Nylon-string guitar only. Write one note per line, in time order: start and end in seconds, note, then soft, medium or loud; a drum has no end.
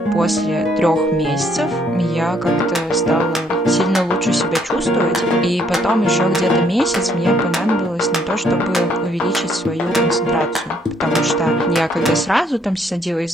0.00 0.50 A#3 medium
0.05 1.24 G#3 medium
0.20 1.24 D#4 medium
0.37 0.96 D#5 loud
0.51 0.80 G#4 medium
0.65 0.95 B4 loud
0.81 1.10 G#4 medium
0.96 1.24 A#4 loud
1.11 1.23 G#4 medium
1.25 1.41 C#3 medium
1.25 1.70 G#4 loud
1.40 2.00 F3 medium
1.40 1.85 G4 loud
1.55 1.71 C#3 medium
1.55 1.86 F4 medium
1.71 1.86 C3 medium
1.71 2.31 A#4 loud
1.86 2.44 A#2 medium
2.01 2.45 F3 medium
2.17 2.45 D4 medium
2.32 2.44 F4 soft
2.45 2.60 A#2 medium
2.45 2.60 D3 loud
2.45 2.60 F3 loud
2.45 2.60 A#3 loud
2.45 2.60 D4 loud
2.45 2.59 A#4 loud
2.60 2.74 F3 soft
2.60 2.74 A#3 medium
2.60 2.75 D4 medium
2.60 2.75 A#4 medium
2.75 muted nylon-string guitar stroke medium
2.90 3.05 F3 medium
2.90 3.05 A#3 medium
2.90 3.05 D4 medium
2.90 3.04 A#4 medium
3.05 3.20 A#2 medium
3.05 3.20 D3 medium
3.05 3.20 F3 medium
3.05 3.20 A#3 medium
3.05 3.19 D4 medium
3.05 3.19 A#4 medium
3.20 3.34 F3 medium
3.20 3.35 A#3 medium
3.20 3.35 D4 medium
3.20 3.34 A#4 medium
3.35 muted nylon-string guitar stroke medium
3.49 3.64 F3 medium
3.49 3.65 A#3 medium
3.49 3.65 D4 medium
3.49 3.64 A#4 medium
3.65 3.79 A#2 medium
3.65 3.80 D3 loud
3.65 3.80 F3 loud
3.65 3.80 A#3 loud
3.65 3.79 D4 loud
3.65 3.79 A#4 loud
3.80 3.94 F3 medium
3.80 3.94 A#3 medium
3.80 3.94 D4 medium
3.80 3.94 A#4 medium
3.94 muted nylon-string guitar stroke medium
4.10 4.24 F3 medium
4.10 4.25 A#3 medium
4.10 4.25 D4 medium
4.10 4.24 A#4 medium
4.25 4.39 A#2 medium
4.25 4.40 D3 medium
4.25 4.40 F3 loud
4.25 4.40 A#3 medium
4.25 4.39 D4 medium
4.25 4.39 A#4 medium
4.40 4.54 F3 soft
4.40 4.55 A#3 medium
4.40 4.55 D4 medium
4.40 4.54 A#4 medium
4.55 muted nylon-string guitar stroke medium
4.70 4.85 F3 medium
4.70 4.84 A#3 medium
4.70 4.85 D4 medium
4.70 4.84 A#4 medium
4.85 5.14 D#3 medium
4.85 5.15 F#3 loud
4.85 5.15 A#3 loud
4.85 5.15 F4 loud
4.85 5.14 A#4 loud
5.15 5.20 F#3 medium
5.15 5.19 A#3 medium
5.15 5.18 F4 medium
5.15 5.17 A#4 medium
5.15 5.21 A#4 medium
5.21 5.24 F#3 medium
5.21 5.25 A#3 medium
5.21 5.25 F4 medium
5.21 5.26 A#4 medium
5.26 5.29 F#3 loud
5.26 5.29 A#3 medium
5.26 5.30 F4 medium
5.26 5.30 A#4 loud
5.30 5.44 D#3 loud
5.30 5.44 F#3 loud
5.30 5.44 A#3 loud
5.30 5.44 F4 loud
5.30 5.45 A#4 loud
5.45 muted nylon-string guitar stroke medium
5.60 5.75 A#3 medium
5.60 5.75 F4 medium
5.60 5.74 A#4 medium
5.75 6.04 F#3 medium
5.75 6.04 A#3 medium
5.75 6.05 F4 medium
5.75 6.05 A#4 medium
6.04 6.34 D#3 loud
6.04 6.34 F#3 medium
6.04 6.35 A#3 medium
6.04 6.34 F4 loud
6.04 6.33 A#4 loud
6.34 6.39 F#3 medium
6.34 6.38 A#3 soft
6.34 6.37 F4 medium
6.34 6.36 A#4 medium
6.40 6.43 F#3 medium
6.40 6.44 A#3 medium
6.40 6.44 F4 medium
6.40 6.45 A#4 medium
6.45 6.48 F#3 medium
6.45 6.49 A#3 medium
6.45 6.49 F4 loud
6.45 6.49 A#4 loud
6.49 6.64 D#3 loud
6.49 6.64 F#3 loud
6.49 6.64 A#3 loud
6.49 6.64 F4 loud
6.49 6.64 A#4 loud
6.65 muted nylon-string guitar stroke medium
6.80 6.94 A#3 medium
6.80 6.94 F4 medium
6.80 6.94 A#4 medium
6.94 7.24 F#3 medium
6.94 7.24 A#3 medium
6.94 7.25 F4 medium
6.94 7.25 A#4 medium
7.24 7.39 A#2 medium
7.24 7.39 D3 medium
7.24 7.39 F3 loud
7.24 7.39 A#3 loud
7.24 7.39 D4 loud
7.24 7.38 A#4 loud
7.39 7.53 F3 soft
7.39 7.54 A#3 medium
7.39 7.54 D4 medium
7.39 7.54 A#4 medium
7.55 7.69 F3 medium
7.55 7.69 A#3 medium
7.55 7.69 D4 medium
7.55 7.68 A#4 medium
7.70 7.84 F3 medium
7.70 7.84 A#3 medium
7.70 7.84 D4 medium
7.70 7.84 A#4 medium
7.85 muted nylon-string guitar stroke medium
8.00 8.45 F3 soft
8.00 8.45 A#3 medium
8.00 8.45 D4 medium
8.00 8.46 A#4 medium
8.44 8.59 A#2 loud
8.44 8.59 D3 medium
8.44 8.59 F3 loud
8.44 8.59 A#3 medium
8.44 8.59 D4 loud
8.44 8.58 A#4 loud
8.60 8.73 F3 soft
8.60 8.74 A#3 medium
8.60 8.75 D4 medium
8.60 8.74 A#4 medium
8.74 8.89 F3 medium
8.74 8.89 A#3 medium
8.74 8.89 D4 medium
8.74 8.88 A#4 medium
8.90 9.04 F3 medium
8.90 9.04 A#3 medium
8.90 9.04 D4 medium
8.90 9.04 A#4 medium
9.05 muted nylon-string guitar stroke medium
9.20 9.68 F3 medium
9.20 9.86 A#3 medium
9.20 9.65 D4 medium
9.20 9.87 A#4 medium
9.65 muted nylon-string guitar stroke medium
9.86 9.89 F#3 medium
9.86 9.90 A#3 medium
9.86 9.90 F4 medium
9.86 9.90 A#4 medium
9.90 9.94 F#3 medium
9.90 9.94 A#3 medium
9.90 9.95 F4 medium
9.90 9.95 A#4 medium
9.95 10.09 D#3 loud
9.95 10.09 F#3 loud
9.95 10.10 A#3 loud
9.95 10.09 F4 loud
9.95 10.09 A#4 loud
10.10 10.24 A#3 medium
10.10 10.25 F4 medium
10.10 10.24 A#4 medium
10.25 10.39 D#3 medium
10.25 10.40 F#3 medium
10.25 10.40 A#3 medium
10.25 10.39 F4 loud
10.25 10.38 A#4 loud
10.40 10.54 A#3 soft
10.40 10.54 F4 medium
10.40 10.54 A#4 medium
10.55 muted nylon-string guitar stroke medium
10.86 muted nylon-string guitar stroke medium
11.01 11.04 D3 medium
11.01 11.05 F3 medium
11.01 11.05 A#3 medium
11.01 11.05 D4 medium
11.01 11.06 A#4 medium
11.06 11.09 D3 medium
11.06 11.09 F3 medium
11.06 11.10 A#3 medium
11.06 11.10 D4 medium
11.06 11.10 A#4 medium
11.10 11.14 D3 medium
11.10 11.14 F3 medium
11.10 11.14 A#3 medium
11.10 11.14 D4 medium
11.10 11.15 A#4 medium
11.15 11.29 A#2 medium
11.15 11.29 D3 medium
11.15 11.29 F3 loud
11.15 11.30 A#3 medium
11.15 11.29 D4 loud
11.15 11.28 A#4 loud
11.30 11.45 F3 medium
11.30 11.45 A#3 medium
11.30 11.44 D4 medium
11.30 11.44 A#4 medium
11.45 11.59 A#2 medium
11.45 11.60 D3 loud
11.45 11.60 F3 medium
11.45 11.60 A#3 medium
11.45 11.59 D4 medium
11.45 11.59 A#4 medium
11.60 11.75 F3 soft
11.60 11.75 A#3 medium
11.60 11.75 D4 medium
11.60 11.74 A#4 medium
11.76 muted nylon-string guitar stroke medium
11.97 12.00 D3 medium
11.97 12.00 F3 medium
11.97 12.01 A#3 medium
11.97 12.01 D4 medium
11.97 12.01 A#4 medium
12.01 12.04 D3 medium
12.01 12.05 F3 medium
12.01 12.05 A#3 medium
12.01 12.05 D4 medium
12.01 12.05 A#4 medium
12.06 12.17 A#2 loud
12.06 12.17 D3 loud
12.06 12.18 F3 loud
12.06 12.18 A#3 loud
12.06 12.18 D4 loud
12.06 12.18 A#4 loud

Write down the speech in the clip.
после трех месяцев я как-то стала сильно лучше себя чувствовать, и потом еще где-то месяц мне понадобилось на то, чтобы увеличить свою концентрацию, потому что я когда сразу там садилась